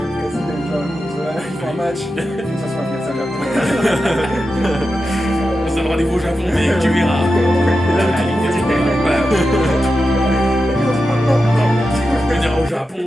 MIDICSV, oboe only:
0, 0, Header, 1, 2, 480
1, 0, Start_track
1, 0, Tempo, 688863
1, 241, Time_signature, 6, 3, 24, 8
1, 5518, Tempo, 708383
1, 7918, Tempo, 733496
1, 8720, End_track
2, 0, Start_track
2, 0, Title_t, "Oboe"
2, 0, Program_c, 0, 68
2, 0, Note_on_c, 0, 67, 80
2, 228, Note_off_c, 0, 67, 0
2, 232, Note_on_c, 0, 65, 86
2, 1426, Note_off_c, 0, 65, 0
2, 1688, Note_on_c, 0, 64, 91
2, 2161, Note_on_c, 0, 72, 100
2, 2172, Note_off_c, 0, 64, 0
2, 2397, Note_off_c, 0, 72, 0
2, 2401, Note_on_c, 0, 70, 115
2, 2887, Note_on_c, 0, 69, 97
2, 2897, Note_off_c, 0, 70, 0
2, 3121, Note_on_c, 0, 67, 107
2, 3131, Note_off_c, 0, 69, 0
2, 4315, Note_off_c, 0, 67, 0
2, 4548, Note_on_c, 0, 69, 127
2, 5998, Note_on_c, 0, 74, 127
2, 6008, Note_off_c, 0, 69, 0
2, 6476, Note_on_c, 0, 72, 111
2, 6487, Note_off_c, 0, 74, 0
2, 6714, Note_on_c, 0, 67, 127
2, 6724, Note_off_c, 0, 72, 0
2, 7424, Note_off_c, 0, 67, 0
2, 7428, Note_on_c, 0, 62, 113
2, 7913, Note_on_c, 0, 69, 116
2, 7923, Note_off_c, 0, 62, 0
2, 8160, Note_on_c, 0, 67, 104
2, 8170, Note_off_c, 0, 69, 0
2, 8720, Note_off_c, 0, 67, 0
2, 8720, End_track
0, 0, End_of_file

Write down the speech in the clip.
Kasi, il y a des gens à Londres, ils sont là, ils font un match. De toute façon, on va finir ça au Japon. On se donne rendez-vous au Japon, mais tu verras. Et là, La réalité à ce moment-là. Bah oui, on joue maintenant Non, mec. on ira au Japon.